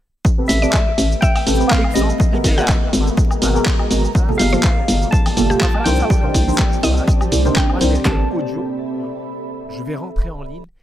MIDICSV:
0, 0, Header, 1, 8, 480
1, 0, Start_track
1, 0, Tempo, 487805
1, 243, Time_signature, 4, 2, 24, 8
1, 10472, End_track
2, 0, Start_track
2, 0, Title_t, "Tine electric piano"
2, 0, Program_c, 0, 4
2, 471, Note_on_c, 0, 76, 96
2, 1188, Note_on_c, 0, 79, 112
2, 1219, Note_off_c, 0, 76, 0
2, 1669, Note_on_c, 0, 77, 99
2, 1691, Note_off_c, 0, 79, 0
2, 1899, Note_off_c, 0, 77, 0
2, 1909, Note_on_c, 0, 75, 85
2, 2837, Note_off_c, 0, 75, 0
2, 4307, Note_on_c, 0, 77, 93
2, 4996, Note_off_c, 0, 77, 0
2, 5028, Note_on_c, 0, 81, 108
2, 5497, Note_off_c, 0, 81, 0
2, 5508, Note_on_c, 0, 81, 109
2, 5749, Note_on_c, 0, 79, 99
2, 5763, Note_off_c, 0, 81, 0
2, 6677, Note_off_c, 0, 79, 0
2, 7924, Note_on_c, 0, 81, 87
2, 8147, Note_off_c, 0, 81, 0
2, 10472, End_track
3, 0, Start_track
3, 0, Title_t, "Synth pluck"
3, 0, Program_c, 1, 84
3, 612, Note_on_c, 1, 74, 97
3, 755, Note_off_c, 1, 74, 0
3, 1204, Note_on_c, 1, 76, 96
3, 1287, Note_off_c, 1, 76, 0
3, 1333, Note_on_c, 1, 76, 78
3, 1404, Note_off_c, 1, 76, 0
3, 2536, Note_on_c, 1, 78, 96
3, 2885, Note_off_c, 1, 78, 0
3, 4454, Note_on_c, 1, 72, 97
3, 4596, Note_off_c, 1, 72, 0
3, 5412, Note_on_c, 1, 67, 92
3, 5555, Note_off_c, 1, 67, 0
3, 6724, Note_on_c, 1, 75, 97
3, 6881, Note_off_c, 1, 75, 0
3, 7445, Note_on_c, 1, 79, 96
3, 7814, Note_off_c, 1, 79, 0
3, 10472, End_track
4, 0, Start_track
4, 0, Title_t, "Ambient pad"
4, 0, Program_c, 2, 92
4, 240, Note_on_c, 2, 69, 92
4, 598, Note_on_c, 2, 76, 91
4, 2162, Note_off_c, 2, 69, 0
4, 2162, Note_on_c, 2, 68, 90
4, 2163, Note_off_c, 2, 76, 0
4, 2304, Note_on_c, 2, 82, 69
4, 2539, Note_on_c, 2, 75, 80
4, 4083, Note_off_c, 2, 68, 0
4, 4083, Note_off_c, 2, 75, 0
4, 4083, Note_off_c, 2, 82, 0
4, 4085, Note_on_c, 2, 67, 84
4, 4178, Note_on_c, 2, 74, 84
4, 4839, Note_on_c, 2, 81, 94
4, 5764, Note_on_c, 2, 60, 88
4, 6635, Note_off_c, 2, 81, 0
4, 7922, Note_off_c, 2, 74, 0
4, 7924, Note_off_c, 2, 60, 0
4, 7924, Note_off_c, 2, 67, 0
4, 7925, Note_on_c, 2, 69, 79
4, 8003, Note_on_c, 2, 76, 80
4, 8075, Note_on_c, 2, 83, 78
4, 9804, Note_off_c, 2, 83, 0
4, 9805, Note_off_c, 2, 69, 0
4, 9805, Note_off_c, 2, 76, 0
4, 10472, End_track
5, 0, Start_track
5, 0, Title_t, "Synth stab"
5, 0, Program_c, 3, 62
5, 372, Note_on_c, 3, 60, 78
5, 373, Note_on_c, 3, 67, 72
5, 375, Note_on_c, 3, 69, 67
5, 375, Note_on_c, 3, 71, 86
5, 573, Note_off_c, 3, 60, 0
5, 574, Note_off_c, 3, 67, 0
5, 575, Note_off_c, 3, 69, 0
5, 575, Note_off_c, 3, 71, 0
5, 613, Note_on_c, 3, 60, 91
5, 614, Note_on_c, 3, 67, 82
5, 615, Note_on_c, 3, 69, 83
5, 616, Note_on_c, 3, 71, 95
5, 731, Note_off_c, 3, 60, 0
5, 732, Note_off_c, 3, 67, 0
5, 732, Note_off_c, 3, 69, 0
5, 733, Note_off_c, 3, 71, 0
5, 1441, Note_on_c, 3, 60, 86
5, 1443, Note_on_c, 3, 67, 81
5, 1444, Note_on_c, 3, 69, 79
5, 1445, Note_on_c, 3, 71, 96
5, 1553, Note_off_c, 3, 60, 0
5, 1554, Note_off_c, 3, 67, 0
5, 1554, Note_off_c, 3, 69, 0
5, 1555, Note_off_c, 3, 71, 0
5, 1572, Note_on_c, 3, 60, 98
5, 1573, Note_on_c, 3, 67, 86
5, 1574, Note_on_c, 3, 69, 89
5, 1576, Note_on_c, 3, 71, 107
5, 1774, Note_off_c, 3, 60, 0
5, 1774, Note_off_c, 3, 67, 0
5, 1775, Note_off_c, 3, 69, 0
5, 1776, Note_off_c, 3, 71, 0
5, 1920, Note_on_c, 3, 60, 81
5, 1922, Note_on_c, 3, 67, 71
5, 1922, Note_on_c, 3, 69, 73
5, 1924, Note_on_c, 3, 71, 85
5, 2059, Note_off_c, 3, 60, 0
5, 2059, Note_off_c, 3, 67, 0
5, 2060, Note_off_c, 3, 69, 0
5, 2060, Note_off_c, 3, 71, 0
5, 2291, Note_on_c, 3, 59, 77
5, 2292, Note_on_c, 3, 66, 69
5, 2293, Note_on_c, 3, 68, 73
5, 2295, Note_on_c, 3, 70, 81
5, 2493, Note_off_c, 3, 59, 0
5, 2494, Note_off_c, 3, 66, 0
5, 2494, Note_off_c, 3, 68, 0
5, 2495, Note_off_c, 3, 70, 0
5, 2532, Note_on_c, 3, 59, 90
5, 2533, Note_on_c, 3, 66, 77
5, 2534, Note_on_c, 3, 68, 81
5, 2535, Note_on_c, 3, 70, 95
5, 2651, Note_off_c, 3, 59, 0
5, 2651, Note_off_c, 3, 66, 0
5, 2652, Note_off_c, 3, 68, 0
5, 2653, Note_off_c, 3, 70, 0
5, 3362, Note_on_c, 3, 59, 90
5, 3363, Note_on_c, 3, 66, 78
5, 3364, Note_on_c, 3, 68, 80
5, 3365, Note_on_c, 3, 70, 99
5, 3473, Note_off_c, 3, 59, 0
5, 3474, Note_off_c, 3, 66, 0
5, 3475, Note_off_c, 3, 68, 0
5, 3475, Note_off_c, 3, 70, 0
5, 3493, Note_on_c, 3, 59, 100
5, 3494, Note_on_c, 3, 66, 90
5, 3495, Note_on_c, 3, 68, 88
5, 3496, Note_on_c, 3, 70, 107
5, 3694, Note_off_c, 3, 59, 0
5, 3695, Note_off_c, 3, 66, 0
5, 3695, Note_off_c, 3, 68, 0
5, 3696, Note_off_c, 3, 70, 0
5, 3842, Note_on_c, 3, 59, 81
5, 3843, Note_on_c, 3, 66, 72
5, 3844, Note_on_c, 3, 68, 71
5, 3845, Note_on_c, 3, 70, 85
5, 3979, Note_off_c, 3, 59, 0
5, 3980, Note_off_c, 3, 66, 0
5, 3980, Note_off_c, 3, 68, 0
5, 3981, Note_off_c, 3, 70, 0
5, 4212, Note_on_c, 3, 58, 79
5, 4213, Note_on_c, 3, 65, 72
5, 4214, Note_on_c, 3, 67, 70
5, 4215, Note_on_c, 3, 69, 87
5, 4414, Note_off_c, 3, 58, 0
5, 4414, Note_off_c, 3, 65, 0
5, 4415, Note_off_c, 3, 67, 0
5, 4415, Note_off_c, 3, 69, 0
5, 4452, Note_on_c, 3, 58, 91
5, 4453, Note_on_c, 3, 65, 80
5, 4454, Note_on_c, 3, 67, 81
5, 4455, Note_on_c, 3, 69, 97
5, 4571, Note_off_c, 3, 58, 0
5, 4571, Note_off_c, 3, 65, 0
5, 4572, Note_off_c, 3, 67, 0
5, 4572, Note_off_c, 3, 69, 0
5, 5281, Note_on_c, 3, 58, 91
5, 5283, Note_on_c, 3, 65, 80
5, 5284, Note_on_c, 3, 67, 79
5, 5285, Note_on_c, 3, 69, 99
5, 5393, Note_off_c, 3, 58, 0
5, 5394, Note_off_c, 3, 65, 0
5, 5394, Note_off_c, 3, 67, 0
5, 5395, Note_off_c, 3, 69, 0
5, 5412, Note_on_c, 3, 58, 101
5, 5413, Note_on_c, 3, 65, 89
5, 5414, Note_on_c, 3, 67, 87
5, 5415, Note_on_c, 3, 69, 108
5, 5614, Note_off_c, 3, 58, 0
5, 5614, Note_off_c, 3, 65, 0
5, 5615, Note_off_c, 3, 67, 0
5, 5615, Note_off_c, 3, 69, 0
5, 5761, Note_on_c, 3, 62, 77
5, 5762, Note_on_c, 3, 63, 71
5, 5763, Note_on_c, 3, 70, 74
5, 5764, Note_on_c, 3, 72, 86
5, 5899, Note_off_c, 3, 62, 0
5, 5900, Note_off_c, 3, 63, 0
5, 5900, Note_off_c, 3, 70, 0
5, 5901, Note_off_c, 3, 72, 0
5, 6131, Note_on_c, 3, 62, 77
5, 6132, Note_on_c, 3, 63, 73
5, 6133, Note_on_c, 3, 70, 74
5, 6134, Note_on_c, 3, 72, 88
5, 6333, Note_off_c, 3, 62, 0
5, 6334, Note_off_c, 3, 63, 0
5, 6334, Note_off_c, 3, 70, 0
5, 6335, Note_off_c, 3, 72, 0
5, 6371, Note_on_c, 3, 62, 92
5, 6372, Note_on_c, 3, 63, 82
5, 6373, Note_on_c, 3, 70, 82
5, 6374, Note_on_c, 3, 72, 101
5, 6490, Note_off_c, 3, 62, 0
5, 6491, Note_off_c, 3, 63, 0
5, 6491, Note_off_c, 3, 70, 0
5, 6492, Note_off_c, 3, 72, 0
5, 7332, Note_on_c, 3, 62, 100
5, 7333, Note_on_c, 3, 63, 92
5, 7334, Note_on_c, 3, 70, 89
5, 7336, Note_on_c, 3, 72, 110
5, 7657, Note_off_c, 3, 62, 0
5, 7657, Note_off_c, 3, 63, 0
5, 7657, Note_off_c, 3, 70, 0
5, 7658, Note_off_c, 3, 72, 0
5, 7682, Note_on_c, 3, 62, 81
5, 7683, Note_on_c, 3, 63, 70
5, 7684, Note_on_c, 3, 70, 72
5, 7685, Note_on_c, 3, 72, 86
5, 7820, Note_off_c, 3, 62, 0
5, 7820, Note_off_c, 3, 63, 0
5, 7821, Note_off_c, 3, 70, 0
5, 7821, Note_off_c, 3, 72, 0
5, 7918, Note_on_c, 3, 60, 88
5, 7921, Note_on_c, 3, 67, 83
5, 7925, Note_on_c, 3, 69, 85
5, 7928, Note_on_c, 3, 71, 100
5, 8103, Note_off_c, 3, 60, 0
5, 8105, Note_off_c, 3, 67, 0
5, 8106, Note_off_c, 3, 69, 0
5, 8108, Note_off_c, 3, 71, 0
5, 10472, End_track
6, 0, Start_track
6, 0, Title_t, "Ambient pad"
6, 0, Program_c, 4, 92
6, 242, Note_on_c, 4, 60, 81
6, 242, Note_on_c, 4, 67, 76
6, 243, Note_on_c, 4, 57, 85
6, 243, Note_on_c, 4, 71, 93
6, 2144, Note_off_c, 4, 57, 0
6, 2144, Note_off_c, 4, 60, 0
6, 2144, Note_off_c, 4, 67, 0
6, 2144, Note_off_c, 4, 71, 0
6, 2160, Note_on_c, 4, 66, 78
6, 2161, Note_on_c, 4, 59, 80
6, 2162, Note_on_c, 4, 56, 82
6, 2162, Note_on_c, 4, 70, 98
6, 4063, Note_off_c, 4, 56, 0
6, 4063, Note_off_c, 4, 59, 0
6, 4063, Note_off_c, 4, 66, 0
6, 4063, Note_off_c, 4, 70, 0
6, 4084, Note_on_c, 4, 58, 80
6, 4085, Note_on_c, 4, 55, 83
6, 4085, Note_on_c, 4, 69, 93
6, 4086, Note_on_c, 4, 65, 80
6, 5747, Note_off_c, 4, 55, 0
6, 5748, Note_off_c, 4, 65, 0
6, 5748, Note_off_c, 4, 69, 0
6, 5761, Note_on_c, 4, 60, 75
6, 5762, Note_on_c, 4, 72, 92
6, 5762, Note_on_c, 4, 74, 81
6, 7885, Note_off_c, 4, 58, 0
6, 7901, Note_off_c, 4, 60, 0
6, 7901, Note_off_c, 4, 72, 0
6, 7901, Note_off_c, 4, 74, 0
6, 10472, End_track
7, 0, Start_track
7, 0, Title_t, "FM bass"
7, 0, Program_c, 5, 39
7, 483, Note_on_c, 5, 33, 96
7, 647, Note_off_c, 5, 33, 0
7, 962, Note_on_c, 5, 33, 105
7, 1127, Note_off_c, 5, 33, 0
7, 1442, Note_on_c, 5, 33, 93
7, 1607, Note_off_c, 5, 33, 0
7, 1922, Note_on_c, 5, 33, 90
7, 2087, Note_off_c, 5, 33, 0
7, 2403, Note_on_c, 5, 32, 97
7, 2567, Note_off_c, 5, 32, 0
7, 2883, Note_on_c, 5, 32, 107
7, 3047, Note_off_c, 5, 32, 0
7, 3364, Note_on_c, 5, 32, 94
7, 3528, Note_off_c, 5, 32, 0
7, 3843, Note_on_c, 5, 32, 89
7, 4007, Note_off_c, 5, 32, 0
7, 4323, Note_on_c, 5, 31, 105
7, 4488, Note_off_c, 5, 31, 0
7, 4804, Note_on_c, 5, 31, 109
7, 4968, Note_off_c, 5, 31, 0
7, 5283, Note_on_c, 5, 31, 99
7, 5448, Note_off_c, 5, 31, 0
7, 5763, Note_on_c, 5, 36, 88
7, 5928, Note_off_c, 5, 36, 0
7, 6242, Note_on_c, 5, 36, 100
7, 6407, Note_off_c, 5, 36, 0
7, 6724, Note_on_c, 5, 36, 107
7, 6888, Note_off_c, 5, 36, 0
7, 7204, Note_on_c, 5, 36, 97
7, 7368, Note_off_c, 5, 36, 0
7, 7684, Note_on_c, 5, 36, 87
7, 7848, Note_off_c, 5, 36, 0
7, 7923, Note_on_c, 5, 33, 100
7, 8147, Note_off_c, 5, 33, 0
7, 10472, End_track
8, 0, Start_track
8, 0, Title_t, "Drums"
8, 243, Note_on_c, 9, 36, 115
8, 251, Note_on_c, 9, 82, 45
8, 342, Note_off_c, 9, 36, 0
8, 349, Note_off_c, 9, 82, 0
8, 484, Note_on_c, 9, 46, 110
8, 491, Note_on_c, 9, 82, 87
8, 582, Note_off_c, 9, 46, 0
8, 590, Note_off_c, 9, 82, 0
8, 621, Note_on_c, 9, 82, 36
8, 717, Note_on_c, 9, 39, 127
8, 720, Note_off_c, 9, 82, 0
8, 723, Note_on_c, 9, 36, 109
8, 731, Note_on_c, 9, 82, 49
8, 816, Note_off_c, 9, 39, 0
8, 822, Note_off_c, 9, 36, 0
8, 829, Note_off_c, 9, 82, 0
8, 964, Note_on_c, 9, 46, 109
8, 972, Note_on_c, 9, 82, 78
8, 1062, Note_off_c, 9, 46, 0
8, 1070, Note_off_c, 9, 82, 0
8, 1101, Note_on_c, 9, 82, 34
8, 1199, Note_off_c, 9, 82, 0
8, 1203, Note_on_c, 9, 36, 124
8, 1211, Note_on_c, 9, 82, 50
8, 1301, Note_off_c, 9, 36, 0
8, 1309, Note_off_c, 9, 82, 0
8, 1334, Note_on_c, 9, 46, 62
8, 1334, Note_on_c, 9, 76, 62
8, 1341, Note_on_c, 9, 82, 31
8, 1432, Note_off_c, 9, 46, 0
8, 1432, Note_off_c, 9, 76, 0
8, 1440, Note_off_c, 9, 82, 0
8, 1443, Note_on_c, 9, 46, 112
8, 1451, Note_on_c, 9, 82, 80
8, 1541, Note_off_c, 9, 46, 0
8, 1549, Note_off_c, 9, 82, 0
8, 1581, Note_on_c, 9, 82, 36
8, 1678, Note_on_c, 9, 39, 125
8, 1679, Note_off_c, 9, 82, 0
8, 1683, Note_on_c, 9, 36, 127
8, 1691, Note_on_c, 9, 82, 46
8, 1777, Note_off_c, 9, 39, 0
8, 1781, Note_off_c, 9, 36, 0
8, 1790, Note_off_c, 9, 82, 0
8, 1814, Note_on_c, 9, 76, 60
8, 1912, Note_off_c, 9, 76, 0
8, 1923, Note_on_c, 9, 46, 104
8, 1931, Note_on_c, 9, 82, 82
8, 2022, Note_off_c, 9, 46, 0
8, 2029, Note_off_c, 9, 82, 0
8, 2061, Note_on_c, 9, 82, 36
8, 2159, Note_off_c, 9, 82, 0
8, 2163, Note_on_c, 9, 36, 122
8, 2171, Note_on_c, 9, 82, 47
8, 2261, Note_off_c, 9, 36, 0
8, 2269, Note_off_c, 9, 82, 0
8, 2403, Note_on_c, 9, 36, 64
8, 2403, Note_on_c, 9, 46, 115
8, 2411, Note_on_c, 9, 82, 82
8, 2501, Note_off_c, 9, 36, 0
8, 2501, Note_off_c, 9, 46, 0
8, 2509, Note_off_c, 9, 82, 0
8, 2541, Note_on_c, 9, 82, 35
8, 2638, Note_on_c, 9, 39, 126
8, 2639, Note_off_c, 9, 82, 0
8, 2643, Note_on_c, 9, 36, 123
8, 2651, Note_on_c, 9, 82, 49
8, 2736, Note_off_c, 9, 39, 0
8, 2741, Note_off_c, 9, 36, 0
8, 2750, Note_off_c, 9, 82, 0
8, 2883, Note_on_c, 9, 46, 104
8, 2891, Note_on_c, 9, 82, 80
8, 2982, Note_off_c, 9, 46, 0
8, 2989, Note_off_c, 9, 82, 0
8, 3021, Note_on_c, 9, 82, 33
8, 3119, Note_off_c, 9, 82, 0
8, 3123, Note_on_c, 9, 36, 124
8, 3131, Note_on_c, 9, 82, 46
8, 3221, Note_off_c, 9, 36, 0
8, 3229, Note_off_c, 9, 82, 0
8, 3253, Note_on_c, 9, 76, 60
8, 3261, Note_on_c, 9, 82, 32
8, 3352, Note_off_c, 9, 76, 0
8, 3359, Note_off_c, 9, 82, 0
8, 3363, Note_on_c, 9, 46, 116
8, 3371, Note_on_c, 9, 82, 83
8, 3462, Note_off_c, 9, 46, 0
8, 3469, Note_off_c, 9, 82, 0
8, 3501, Note_on_c, 9, 82, 34
8, 3598, Note_on_c, 9, 39, 126
8, 3600, Note_off_c, 9, 82, 0
8, 3603, Note_on_c, 9, 36, 127
8, 3611, Note_on_c, 9, 82, 43
8, 3696, Note_off_c, 9, 39, 0
8, 3701, Note_off_c, 9, 36, 0
8, 3709, Note_off_c, 9, 82, 0
8, 3733, Note_on_c, 9, 76, 60
8, 3831, Note_off_c, 9, 76, 0
8, 3843, Note_on_c, 9, 46, 110
8, 3851, Note_on_c, 9, 82, 80
8, 3942, Note_off_c, 9, 46, 0
8, 3949, Note_off_c, 9, 82, 0
8, 3982, Note_on_c, 9, 82, 35
8, 4080, Note_off_c, 9, 82, 0
8, 4083, Note_on_c, 9, 36, 123
8, 4091, Note_on_c, 9, 82, 43
8, 4182, Note_off_c, 9, 36, 0
8, 4189, Note_off_c, 9, 82, 0
8, 4219, Note_on_c, 9, 64, 98
8, 4318, Note_off_c, 9, 64, 0
8, 4324, Note_on_c, 9, 46, 116
8, 4332, Note_on_c, 9, 82, 80
8, 4422, Note_off_c, 9, 46, 0
8, 4430, Note_off_c, 9, 82, 0
8, 4453, Note_on_c, 9, 63, 97
8, 4461, Note_on_c, 9, 82, 34
8, 4552, Note_off_c, 9, 63, 0
8, 4558, Note_on_c, 9, 39, 127
8, 4560, Note_off_c, 9, 82, 0
8, 4563, Note_on_c, 9, 36, 127
8, 4571, Note_on_c, 9, 82, 44
8, 4656, Note_off_c, 9, 39, 0
8, 4662, Note_off_c, 9, 36, 0
8, 4669, Note_off_c, 9, 82, 0
8, 4804, Note_on_c, 9, 46, 113
8, 4812, Note_on_c, 9, 82, 77
8, 4902, Note_off_c, 9, 46, 0
8, 4910, Note_off_c, 9, 82, 0
8, 4942, Note_on_c, 9, 82, 34
8, 5040, Note_off_c, 9, 82, 0
8, 5043, Note_on_c, 9, 36, 127
8, 5052, Note_on_c, 9, 82, 43
8, 5142, Note_off_c, 9, 36, 0
8, 5151, Note_off_c, 9, 82, 0
8, 5171, Note_on_c, 9, 63, 73
8, 5174, Note_on_c, 9, 46, 68
8, 5174, Note_on_c, 9, 76, 62
8, 5182, Note_on_c, 9, 82, 32
8, 5270, Note_off_c, 9, 63, 0
8, 5273, Note_off_c, 9, 46, 0
8, 5273, Note_off_c, 9, 76, 0
8, 5279, Note_on_c, 9, 64, 83
8, 5280, Note_off_c, 9, 82, 0
8, 5284, Note_on_c, 9, 46, 111
8, 5291, Note_on_c, 9, 82, 77
8, 5378, Note_off_c, 9, 64, 0
8, 5382, Note_off_c, 9, 46, 0
8, 5390, Note_off_c, 9, 82, 0
8, 5408, Note_on_c, 9, 64, 86
8, 5421, Note_on_c, 9, 82, 35
8, 5506, Note_off_c, 9, 64, 0
8, 5517, Note_on_c, 9, 39, 120
8, 5520, Note_off_c, 9, 82, 0
8, 5523, Note_on_c, 9, 36, 127
8, 5531, Note_on_c, 9, 82, 42
8, 5616, Note_off_c, 9, 39, 0
8, 5622, Note_off_c, 9, 36, 0
8, 5629, Note_off_c, 9, 82, 0
8, 5652, Note_on_c, 9, 76, 62
8, 5751, Note_off_c, 9, 76, 0
8, 5759, Note_on_c, 9, 63, 103
8, 5762, Note_on_c, 9, 46, 115
8, 5770, Note_on_c, 9, 82, 83
8, 5857, Note_off_c, 9, 63, 0
8, 5861, Note_off_c, 9, 46, 0
8, 5868, Note_off_c, 9, 82, 0
8, 5900, Note_on_c, 9, 82, 33
8, 5999, Note_off_c, 9, 82, 0
8, 6003, Note_on_c, 9, 36, 127
8, 6011, Note_on_c, 9, 82, 44
8, 6102, Note_off_c, 9, 36, 0
8, 6109, Note_off_c, 9, 82, 0
8, 6127, Note_on_c, 9, 64, 90
8, 6225, Note_off_c, 9, 64, 0
8, 6243, Note_on_c, 9, 36, 64
8, 6243, Note_on_c, 9, 46, 111
8, 6250, Note_on_c, 9, 82, 84
8, 6341, Note_off_c, 9, 36, 0
8, 6341, Note_off_c, 9, 46, 0
8, 6349, Note_off_c, 9, 82, 0
8, 6378, Note_on_c, 9, 63, 102
8, 6380, Note_on_c, 9, 82, 32
8, 6476, Note_off_c, 9, 63, 0
8, 6477, Note_on_c, 9, 39, 127
8, 6479, Note_off_c, 9, 82, 0
8, 6483, Note_on_c, 9, 36, 120
8, 6490, Note_on_c, 9, 82, 44
8, 6576, Note_off_c, 9, 39, 0
8, 6581, Note_off_c, 9, 36, 0
8, 6589, Note_off_c, 9, 82, 0
8, 6619, Note_on_c, 9, 82, 29
8, 6718, Note_off_c, 9, 82, 0
8, 6722, Note_on_c, 9, 46, 111
8, 6730, Note_on_c, 9, 82, 75
8, 6820, Note_off_c, 9, 46, 0
8, 6828, Note_off_c, 9, 82, 0
8, 6860, Note_on_c, 9, 82, 35
8, 6959, Note_off_c, 9, 82, 0
8, 6963, Note_on_c, 9, 36, 127
8, 6970, Note_on_c, 9, 82, 45
8, 7061, Note_off_c, 9, 36, 0
8, 7069, Note_off_c, 9, 82, 0
8, 7093, Note_on_c, 9, 63, 64
8, 7093, Note_on_c, 9, 76, 66
8, 7100, Note_on_c, 9, 82, 30
8, 7191, Note_off_c, 9, 63, 0
8, 7191, Note_off_c, 9, 76, 0
8, 7197, Note_on_c, 9, 64, 85
8, 7199, Note_off_c, 9, 82, 0
8, 7202, Note_on_c, 9, 46, 114
8, 7210, Note_on_c, 9, 82, 77
8, 7295, Note_off_c, 9, 64, 0
8, 7300, Note_off_c, 9, 46, 0
8, 7308, Note_off_c, 9, 82, 0
8, 7332, Note_on_c, 9, 64, 104
8, 7340, Note_on_c, 9, 82, 34
8, 7431, Note_off_c, 9, 64, 0
8, 7438, Note_on_c, 9, 39, 117
8, 7439, Note_off_c, 9, 82, 0
8, 7443, Note_on_c, 9, 36, 127
8, 7451, Note_on_c, 9, 82, 42
8, 7536, Note_off_c, 9, 39, 0
8, 7542, Note_off_c, 9, 36, 0
8, 7550, Note_off_c, 9, 82, 0
8, 7573, Note_on_c, 9, 76, 62
8, 7671, Note_off_c, 9, 76, 0
8, 7683, Note_on_c, 9, 46, 113
8, 7684, Note_on_c, 9, 63, 95
8, 7691, Note_on_c, 9, 82, 77
8, 7782, Note_off_c, 9, 46, 0
8, 7782, Note_off_c, 9, 63, 0
8, 7789, Note_off_c, 9, 82, 0
8, 7821, Note_on_c, 9, 82, 32
8, 7920, Note_off_c, 9, 82, 0
8, 7923, Note_on_c, 9, 36, 102
8, 7923, Note_on_c, 9, 38, 104
8, 7923, Note_on_c, 9, 39, 91
8, 8022, Note_off_c, 9, 36, 0
8, 8022, Note_off_c, 9, 38, 0
8, 8022, Note_off_c, 9, 39, 0
8, 10472, End_track
0, 0, End_of_file